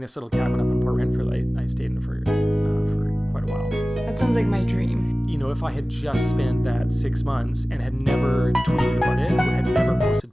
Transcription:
0.32 B1 B3 D#4 F#4
2.26 G#1 B3 D#4 G#4
3.48 B4
3.71 B3 D#4 G#4 C#5
3.96 D#5
4.19 A#1 A#3 D4 F4
6.13 A#1 A#3 D#4 F#4
8.06 B1 B3 D#4 F#4, low conga
8.55 B5
8.67 B1 B3 D#4 F#4, high conga
8.78 A#1 B3 D#4 F#4 A#5, low conga
9.02 B1 G#5
9.28 B1 B3 D#4 F#4, high conga
9.39 F#5, high conga
9.65 B3 D#4 F#4
9.76 B1 E5, high conga, low conga
9.88 high conga
10.01 G#1 B3 D#4 G#4 D#5, low conga

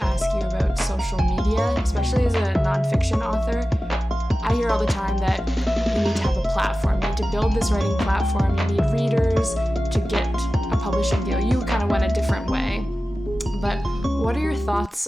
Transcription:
0.01 F1 C5 C6, kick, closed hi-hat
0.12 closed hi-hat
0.21 E5, closed hi-hat
0.31 G#1, closed hi-hat
0.41 F5, closed hi-hat
0.50 closed hi-hat
0.60 F1, kick, closed hi-hat
0.70 F5
0.80 G#5, clap, closed hi-hat
0.89 C2, closed hi-hat
0.99 F5 A#5
1.04 F1
1.09 closed hi-hat
1.19 F1 G5 G#5, kick, closed hi-hat
1.28 closed hi-hat
1.38 C#2 F5 C6, kick, closed hi-hat
1.45 closed hi-hat
1.51 closed hi-hat
1.57 G#2 C#5 C#6, closed hi-hat
1.67 C#2, closed hi-hat
1.77 C#2 F5, kick, clap, closed hi-hat
1.87 closed hi-hat
1.97 G5, closed hi-hat
2.06 closed hi-hat
2.16 F2, kick, closed hi-hat
2.26 F5
2.35 clap, closed hi-hat
2.45 closed hi-hat
2.55 C#3 E5, kick
2.64 closed hi-hat
2.74 closed hi-hat
2.84 closed hi-hat
2.94 F2, kick, closed hi-hat
3.00 closed hi-hat
3.07 closed hi-hat
3.13 A#1 C#5 C#6, kick, closed hi-hat
3.23 closed hi-hat
3.33 E5, closed hi-hat
3.43 closed hi-hat
3.52 F5, closed hi-hat
3.62 closed hi-hat
3.72 A#1, kick, closed hi-hat
3.82 F5
3.91 G#5, clap, closed hi-hat
4.01 closed hi-hat
4.11 F5 C6
4.20 closed hi-hat
4.30 A#1 G5 A#5, kick, closed hi-hat
4.40 closed hi-hat
4.50 A#1 F5 C#6, kick, closed hi-hat
4.56 closed hi-hat
4.63 closed hi-hat
4.69 C#5 C6, closed hi-hat
4.79 closed hi-hat
4.89 A#1 F5, kick, clap, closed hi-hat
4.98 closed hi-hat
5.08 G5, closed hi-hat
5.18 closed hi-hat
5.28 A#1, kick, closed hi-hat, open hi-hat
5.37 F5, closed hi-hat
5.47 snare, closed hi-hat
5.57 snare, closed hi-hat
5.67 E5, snare
5.76 snare, closed hi-hat
5.86 snare, closed hi-hat
5.96 F2, snare, closed hi-hat
6.05 A#5, snare, closed hi-hat
6.15 snare
6.24 F1 F3 G#3 C4 C5 C6, kick, closed hi-hat
6.35 closed hi-hat
6.44 E5, closed hi-hat
6.54 G#1, closed hi-hat
6.64 F5, closed hi-hat
6.74 closed hi-hat
6.84 F1, kick, closed hi-hat
6.93 F5
7.03 G#5, clap, closed hi-hat
7.13 C2, closed hi-hat
7.22 F5 A#5
7.27 F1
7.32 closed hi-hat
7.42 F1 G5 G#5, kick, closed hi-hat
7.52 closed hi-hat
7.61 C#2 F5 C6, kick, closed hi-hat
7.68 closed hi-hat
7.74 closed hi-hat
7.81 G#2 C#3 C#4 F4 G#4 C#5 C#6, closed hi-hat
7.91 C#2, closed hi-hat
8.00 C#2 F5, kick, clap, closed hi-hat
8.10 closed hi-hat
8.20 G5, closed hi-hat
8.30 closed hi-hat
8.39 F2, kick, closed hi-hat
8.49 F5
8.59 clap, closed hi-hat
8.69 closed hi-hat
8.78 C#3 E5, kick
8.88 closed hi-hat
8.98 closed hi-hat
9.07 closed hi-hat
9.17 F2, kick, closed hi-hat
9.24 closed hi-hat
9.30 closed hi-hat
9.36 A#1 A#3 C#5 C#6, kick, closed hi-hat
9.47 closed hi-hat
9.56 E5, closed hi-hat
9.66 closed hi-hat
9.76 F5, closed hi-hat
9.85 closed hi-hat
9.95 A#1, kick, closed hi-hat
10.05 F5
10.15 G#5, clap, closed hi-hat
10.24 closed hi-hat
10.34 F5 C6
10.44 closed hi-hat
10.54 A#1 G5 A#5, kick, closed hi-hat
10.63 closed hi-hat
10.73 A#1 F5 C#6, kick, closed hi-hat
10.80 closed hi-hat
10.86 closed hi-hat
10.93 C#5 C6, closed hi-hat
11.02 closed hi-hat
11.12 A#1 F5, kick, clap, closed hi-hat
11.22 closed hi-hat
11.31 G5, closed hi-hat
11.41 closed hi-hat
11.51 A#1, kick, closed hi-hat, open hi-hat
11.61 F5, closed hi-hat
11.70 clap, closed hi-hat
11.80 F2, closed hi-hat
11.90 C#2 E5, kick
12.00 closed hi-hat
12.10 closed hi-hat
12.19 closed hi-hat
12.29 A#1 A#5, kick, closed hi-hat
12.48 F1 F3 G#3 C4 C6
12.68 F1 E4
12.88 F4
13.07 G1
13.16 F4
13.26 G#4
13.45 F1 F4 A#5
13.65 F1 G4 G#5
13.85 F1 F4 C6
14.04 C#2 C#3 C#4 G#4 C#6
14.24 C#2 F4
14.44 G4
14.73 F4

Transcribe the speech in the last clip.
ask you about social media, especially as a nonfiction author. I hear all the time that you need to have a platform. You need to build this writing platform. You need readers to get a publishing deal. You kind of went a different way. But what are your thoughts